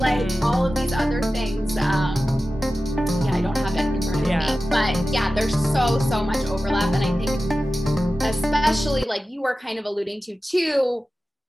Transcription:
Already playing: D1 A3 D4 F4
0.06 D4, tambourine
0.29 tambourine
0.42 D3, tambourine
0.53 F3, tambourine
0.76 C4, tambourine
0.88 tambourine
0.99 D4, tambourine
1.22 A3, tambourine
1.35 tambourine
1.46 tambourine
1.69 tambourine
1.81 D3, tambourine
1.92 D1 D3 G4, tambourine
2.15 C3, tambourine
2.28 C3, tambourine
2.39 tambourine
2.62 C4, tambourine
2.75 tambourine
2.86 tambourine
2.98 D4
3.08 F3, tambourine
3.21 C3, tambourine
3.32 F3, tambourine
3.55 C4, tambourine
3.68 tambourine
3.78 D4, tambourine
4.02 tambourine
4.14 D3, tambourine
4.25 F3, tambourine
4.48 C4, tambourine
4.60 tambourine
4.71 D4, tambourine
4.94 F3, tambourine
5.07 tambourine
5.18 tambourine
5.41 tambourine
5.53 D3, tambourine
5.64 D3, tambourine
5.88 C3, tambourine
6.00 C3, tambourine
6.11 tambourine
6.34 C4, tambourine
6.46 tambourine
6.57 tambourine
6.70 D4
6.80 F3, tambourine
6.93 C3, tambourine
7.04 F3, tambourine
7.27 C4, tambourine
7.39 tambourine
7.50 D4, tambourine
7.74 tambourine
7.86 D3, tambourine
7.97 F3, tambourine
8.20 C4, tambourine
8.33 tambourine
8.43 D4, tambourine
8.67 A3, tambourine
8.79 tambourine
8.90 tambourine

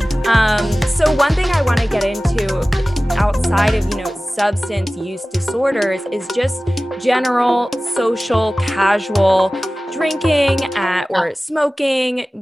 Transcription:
Already playing: F4 C5 G5 A#5
0.00 C5, shaker
0.10 F1, closed hi-hat, high conga, shaker
0.24 G4, snare, shaker
0.34 F1, kick, cowbell, shaker
0.48 shaker
0.58 F4, closed hi-hat, open hi-hat
0.72 mid tom, shaker
0.82 C5, finger snap, kick, snare, shaker
0.96 mid tom, shaker
1.06 F1 G4, snare, closed hi-hat, high conga, shaker
1.19 snare, cowbell, shaker
1.30 kick, snare, shaker
1.43 F4, snare, shaker
1.53 snare, closed hi-hat, mid tom, shaker
1.67 F2 C5, shaker
1.77 finger snap, kick, snare, shaker
1.91 F1 G4, snare, high conga, shaker
2.01 closed hi-hat, cowbell, shaker
2.15 shaker
2.25 F1 F4, kick, shaker
2.38 finger snap, snare, shaker
2.49 C5, closed hi-hat, shaker
2.62 kick, mid tom, shaker
2.73 G4, finger snap, kick, snare, shaker
2.86 closed hi-hat, mid tom, cowbell, shaker
2.96 F1, closed hi-hat, high conga, shaker
3.10 F4, snare, shaker
3.20 kick, shaker
3.34 F2 C5, shaker
3.44 F4, closed hi-hat, shaker
3.57 F4, snare, closed hi-hat, shaker
3.67 F5, finger snap, kick, snare, cowbell, shaker
3.81 shaker
3.91 C5, closed hi-hat, high conga, shaker
4.05 F4, snare, shaker
4.15 F1 F4, shaker
4.26 C5
4.39 C5, closed hi-hat, open hi-hat
4.53 mid tom
4.62 G4 G5, cowbell, shaker
4.77 mid tom
4.87 F1, closed hi-hat, high conga, shaker
5.00 F4
5.11 shaker
5.24 C5
5.34 A#5, snare, closed hi-hat, mid tom
5.48 F2 G4, cowbell
5.58 shaker
5.72 F1, snare, high conga
5.82 F4, closed hi-hat
5.96 snare
6.06 F1 C5, shaker
6.19 snare
6.30 G4, closed hi-hat, cowbell
6.43 mid tom
6.54 shaker
6.67 F4, closed hi-hat, mid tom
6.77 F1, closed hi-hat, high conga, shaker
6.91 C5, snare
7.01 shaker
7.15 G4, cowbell
7.25 D#1, closed hi-hat, shaker
7.38 F2, snare
7.49 C2 F4, shaker
7.73 F1 C5, closed hi-hat, high conga, shaker
7.86 snare
7.96 F1 G4, cowbell, shaker
8.20 closed hi-hat, open hi-hat
8.34 F4, mid tom
8.44 shaker
8.58 C5, mid tom
8.68 F1, closed hi-hat, high conga, shaker
8.81 G4, cowbell
8.92 shaker
9.15 F4, snare, closed hi-hat, mid tom
9.29 F2
9.39 C5, shaker
9.53 F1, snare, high conga
9.63 G4, closed hi-hat, cowbell, shaker
9.76 snare
9.87 F1, shaker
10.00 F4, snare
10.11 closed hi-hat
10.24 C5, mid tom
10.34 shaker
10.48 G4, closed hi-hat, mid tom, cowbell
10.58 F1, closed hi-hat, high conga, shaker
10.72 snare, closed hi-hat
10.82 F4, shaker

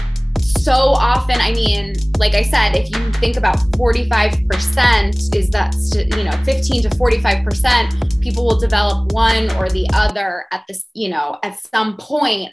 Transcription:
Already playing: D#1
0.16 closed hi-hat
0.36 kick, closed hi-hat
0.39 closed hi-hat
0.42 closed hi-hat
0.56 G#1, kick, closed hi-hat
0.75 closed hi-hat
0.95 closed hi-hat
1.15 kick, closed hi-hat
1.35 clap, closed hi-hat
1.55 closed hi-hat
1.66 kick
1.75 closed hi-hat
1.95 closed hi-hat
1.98 closed hi-hat
2.01 closed hi-hat
2.15 kick, closed hi-hat
2.34 closed hi-hat
2.54 closed hi-hat
2.74 kick, closed hi-hat
2.94 clap, closed hi-hat
3.14 clap, closed hi-hat
3.25 kick
3.34 closed hi-hat
3.54 C#2, kick, closed hi-hat
3.57 closed hi-hat
3.60 closed hi-hat
3.73 kick, closed hi-hat
3.93 closed hi-hat
4.13 closed hi-hat
4.33 kick, closed hi-hat
4.53 clap, closed hi-hat
4.73 closed hi-hat
4.84 kick
4.93 closed hi-hat
5.13 closed hi-hat
5.16 closed hi-hat
5.19 closed hi-hat
5.32 kick, closed hi-hat
5.52 closed hi-hat
5.72 closed hi-hat
5.92 kick, closed hi-hat
6.12 clap, closed hi-hat
6.32 clap, closed hi-hat
6.52 closed hi-hat
6.72 kick, closed hi-hat
6.75 closed hi-hat
6.78 closed hi-hat
6.91 C2, kick, closed hi-hat
7.11 closed hi-hat
7.31 closed hi-hat
7.51 kick, closed hi-hat
7.71 clap, closed hi-hat
7.91 closed hi-hat
8.02 kick
8.11 closed hi-hat
8.30 closed hi-hat
8.34 closed hi-hat
8.37 closed hi-hat
8.50 kick, closed hi-hat
8.70 closed hi-hat
8.90 closed hi-hat
9.10 kick, closed hi-hat
9.30 clap, closed hi-hat
9.50 clap, closed hi-hat
9.61 kick
9.70 closed hi-hat
9.89 kick, closed hi-hat
9.93 closed hi-hat
9.96 closed hi-hat

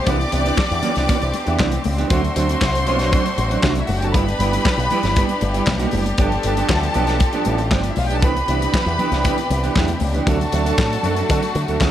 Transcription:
Already playing: B3 G4
0.05 C2 E3 B3 C4 D4 G4 D5 D6, kick, closed hi-hat, muted conga
0.19 muted clean electric guitar stroke, closed hi-hat
0.32 C2 E3 B3 D4 G4, closed hi-hat
0.44 E3 B3 D4 G4, closed hi-hat
0.58 muted clean electric guitar stroke, kick, snare, clap, high conga
0.70 E2, muted clean electric guitar stroke, closed hi-hat
0.82 E3 B3 D4 G4, closed hi-hat, low conga
0.95 C2 E3 B3 D4 G4, snare, closed hi-hat
1.07 E3 B3 D4 G4, kick, closed hi-hat, muted conga
1.20 C2, muted clean electric guitar stroke, closed hi-hat
1.33 muted clean electric guitar stroke, closed hi-hat, muted conga
1.45 E2 E3 B3 D4 G4, closed hi-hat
1.58 C2 E3 B3 D4 G4, kick, snare, clap, high conga
1.72 muted clean electric guitar stroke, closed hi-hat
1.84 C#2, muted clean electric guitar stroke, open hi-hat, high conga
1.98 E3 B3 D4 G4, closed hi-hat
2.10 D2 F#3 A3 C4 D4 F#4 C5 C6, kick, closed hi-hat, muted conga
2.24 muted clean electric guitar stroke, closed hi-hat
2.36 D2 F#3 C4 D4 F#4, closed hi-hat
2.48 F#3 C4 D4 F#4, closed hi-hat
2.61 C2, muted clean electric guitar stroke, kick, snare, clap, high conga
2.74 muted clean electric guitar stroke, closed hi-hat
2.87 B1 F#3 C4 D4 F#4, closed hi-hat
2.99 F#3 C4 D4 F#4, snare, closed hi-hat
3.12 F#3 C4 D4 F#4, kick, closed hi-hat, muted conga
3.25 muted clean electric guitar stroke, closed hi-hat
3.37 A1, muted clean electric guitar stroke, closed hi-hat, muted conga
3.50 F#3 C4 D4 F#4, closed hi-hat
3.62 C2 F#3 C4 D4 F#4, kick, snare, clap, high conga
3.75 muted clean electric guitar stroke, closed hi-hat
3.80 E4 E5
3.87 F#1 F#4 F#5, muted clean electric guitar stroke, open hi-hat, high conga
3.97 G4 G5
4.02 F#3 C4 D4 F#4 A4 A5, closed hi-hat
4.13 G1 E3 G3 B3 E4 G4 B4 B5, kick, closed hi-hat, muted conga
4.27 muted clean electric guitar stroke, closed hi-hat
4.39 G1 G3 B3 E4 G4, closed hi-hat, muted conga
4.53 G3 B3 E4 G4, closed hi-hat
4.65 kick, snare, clap, high conga
4.77 B1, muted clean electric guitar stroke, closed hi-hat
4.90 G3 B3 E4 G4, closed hi-hat, low conga
5.03 G1 G3 B3 E4 G4, snare, closed hi-hat
5.16 G3 B3 E4 G4, kick, closed hi-hat, muted conga
5.29 muted clean electric guitar stroke, closed hi-hat
5.41 G1, muted clean electric guitar stroke, closed hi-hat, muted conga
5.54 G3 B3 E4 G4, closed hi-hat
5.67 B1, muted clean electric guitar stroke, kick, snare, clap, high conga
5.79 G3 B3 E4 G4, closed hi-hat
5.91 F#1 G3 B3 E4 G4, open hi-hat, high conga
6.05 muted clean electric guitar stroke, closed hi-hat
6.18 G1 F3 B3 D4 G4 A4 A5, kick, closed hi-hat, muted conga
6.31 muted clean electric guitar stroke, closed hi-hat
6.43 G1 F3 B3 D4 G4, closed hi-hat
6.56 F3 B3 D4 G4, closed hi-hat
6.69 D2, muted clean electric guitar stroke, kick, snare, clap, high conga
6.82 muted clean electric guitar stroke, closed hi-hat
6.94 B1 F3 B3 D4 G4, closed hi-hat
7.07 F3 B3 D4 G4, snare, closed hi-hat
7.20 muted clean electric guitar stroke, kick, closed hi-hat, muted conga
7.33 F3 B3 D4 G4, closed hi-hat
7.45 A1 F3 B3 D4 G4, closed hi-hat, muted conga
7.58 muted clean electric guitar stroke, closed hi-hat
7.71 G1 F3 B3 C4 D4 G4 C5, kick, snare, clap, high conga
7.81 D4 D5, muted clean electric guitar stroke, closed hi-hat
7.89 E4 E5
7.96 B1 F4 F5, muted clean electric guitar stroke, open hi-hat, high conga
8.06 G4 G5
8.10 F3 B3 D4 A5, closed hi-hat
8.15 A4
8.22 C2 C3 E3 B3 D4 G4 B4 B5, kick, closed hi-hat, muted conga
8.35 muted clean electric guitar stroke, closed hi-hat
8.48 C2 E3 B3 D4 G4, closed hi-hat
8.61 E3 B3 D4 G4, closed hi-hat
8.74 muted clean electric guitar stroke, kick, snare, clap, high conga
8.86 E2, muted clean electric guitar stroke, closed hi-hat
8.99 E3 B3 D4 G4, closed hi-hat, low conga
9.11 C2 E3 B3 D4 G4, snare, closed hi-hat
9.24 E3 B3 D4 G4, kick, closed hi-hat, muted conga
9.38 muted clean electric guitar stroke, closed hi-hat
9.50 C2, muted clean electric guitar stroke, closed hi-hat, muted conga
9.63 E3 B3 D4 G4, closed hi-hat
9.75 E2 E3 B3 D4 G4, kick, snare, clap, high conga
9.88 muted clean electric guitar stroke, closed hi-hat
10.00 C#2, muted clean electric guitar stroke, open hi-hat, high conga
10.14 E3 B3 D4 G4, closed hi-hat
10.27 D2 F#3 A3 C4 D4 F#4 A4 A5, kick, closed hi-hat, muted conga
10.40 muted clean electric guitar stroke, closed hi-hat
10.52 D2 F#3 C4 D4 A4, closed hi-hat, muted conga
10.65 F#3 C4 D4 A4, closed hi-hat
10.78 A2, kick, snare, clap, high conga
10.90 muted clean electric guitar stroke, closed hi-hat
11.02 F#2 F#3 C4 D4 A4, closed hi-hat, low conga
11.15 F#3 C4 D4 A4, closed hi-hat
11.29 D3 F#3 C4 D4 A4, kick, closed hi-hat, muted conga
11.43 muted clean electric guitar stroke, closed hi-hat
11.55 D3, muted clean electric guitar stroke, closed hi-hat, muted conga
11.67 D2 F#3 C4 D4 A4, closed hi-hat
11.80 D2 F#3 C4 D4 A4, kick, snare, clap, high conga

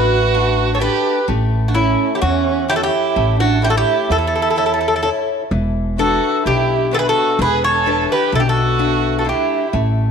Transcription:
Already playing: A1 A3 D4 E4 F#4 B4
0.34 D4 E4 F#5
0.75 A4 C#5
0.80 D4 E4 G4 A4 B4
1.28 A1 A3
1.68 D4 F#4
1.74 C#4 E4 A4 C#5
2.15 E4 G4
2.22 E2 E3 C#4 F#4
2.68 E4 G4 A4 C#5
2.76 F#4 A4
2.83 E4 G4
3.16 A1 A3
3.40 D4 F#4
3.62 E4 G4 A4 C#5
3.69 F#4 A4
3.77 E4 G4
4.10 E2 E3 E4 A4
4.27 A4
4.35 A4
4.42 A4
4.50 A4
4.56 E4 A4 C#5
4.66 A4
4.74 A4
4.81 A4
4.88 A4
4.96 A4
5.03 E4 A4 C#5
5.51 E1 E3
5.98 D4 E4 F#4 A4 B4
6.45 B1 B2 E4 G4
6.91 D4 E4 F#4 A4 B4
6.97 G#4 B4
7.07 F#4 A4
7.39 E1 E3 G#4 B4
7.64 A4 C#5
7.86 D4 E4 B4
8.12 G4 B4
8.32 B1 B2 E4 A4
8.39 D4 G4
8.48 F#4 A4
8.79 D4 E4 B4
9.19 F#4 A4
9.25 G#3 D4 E4
9.29 G4
9.73 A1 A3

